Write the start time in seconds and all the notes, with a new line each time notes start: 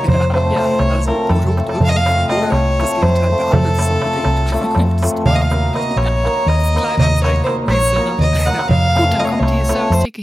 0.08 F2 C5, darbuka dum
0.21 darbuka tek
0.33 A3 C4 F4 A4 C5, darbuka tek
0.45 darbuka tek
0.56 A3 C4 F4 A4, darbuka tek
0.68 darbuka tek
0.79 C2 C#5, darbuka tek
0.93 darbuka tek
1.06 A3 C4 F4 A4 A#4, darbuka tek
1.18 darbuka tek
1.29 F2 A4, darbuka tek
1.44 A4, darbuka dum
1.57 A3 C4 F4 A4, darbuka tek
1.66 A4, darbuka tek
1.80 F2 F5, darbuka dum
1.89 D#5
1.93 F5, darbuka tek
2.06 A3 C4 F4 A4, darbuka tek
2.18 darbuka tek
2.29 A3 C4 F4 A4 D#5, darbuka tek
2.52 C2 C#5, darbuka tek
2.79 A3 C4 F4 A4, darbuka tek
2.92 darbuka tek
3.02 F2 C5, darbuka tek
3.31 A3 C4 F4 A4
3.52 F2 A4, darbuka dum
3.66 darbuka tek
3.79 A3 C4 F4 A4, darbuka tek
3.90 darbuka tek
4.02 A3 C4 F4 A4, darbuka tek
4.24 C2, darbuka tek
4.52 A3 C4 F4 A4, darbuka tek
4.63 darbuka tek
4.75 F2, darbuka tek
5.02 A3 C4 F4 A4, darbuka tek
5.26 D#2 F5, darbuka dum
5.35 D#5, darbuka tek
5.42 F5
5.50 A#3 D#4 F#4 A#4, darbuka tek
5.64 darbuka tek
5.74 A#3 D#4 F#4 A#4 D#5, darbuka tek
5.96 A#1 C#5, darbuka tek
6.23 A#3 D#4 F#4 A#4, darbuka tek
6.37 darbuka tek
6.46 D#2 D#5, darbuka tek
6.74 A#3 D#4 F#4 A#4, darbuka tek
6.97 D#2 D#5, darbuka dum
7.12 darbuka tek
7.23 A#3 D#4 F#4 A#4 C#5, darbuka tek
7.36 darbuka tek
7.44 A#3 D#4 F#4 A#4 C5, darbuka tek
7.68 A#1 C#5, darbuka tek
7.83 darbuka tek
7.96 A#3 D#4 F#4 A#4, darbuka tek
8.08 darbuka tek
8.19 D#2 D#5, darbuka dum
8.33 darbuka dum
8.45 A#3 D#4 F#4 A#4 F#5, darbuka tek
8.59 darbuka tek
8.69 F2 F5, darbuka dum
8.83 darbuka tek
8.95 A3 C4 F4 A4, darbuka tek
9.08 darbuka tek
9.17 A3 C4 F4 A4 D#5, darbuka tek
9.24 C#5
9.31 D#5
9.40 C2 C#5, darbuka tek
9.68 A3 C4 F4 A4, darbuka tek
9.81 darbuka tek
9.90 F2 C5, darbuka tek